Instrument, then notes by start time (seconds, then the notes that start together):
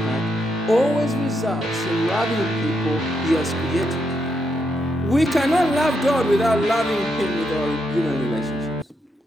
overdriven electric guitar
Already playing: A2 E3 A3
1.61 A2 E3 A3
2.08 A2 E3 A3
2.99 F2 C3 F3
5.26 F2 C3 F3
5.72 F2 C3 F3
6.62 D3 A3 D4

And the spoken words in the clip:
heart, always results in loving people He has created. We cannot love God without loving Him with our human relationships.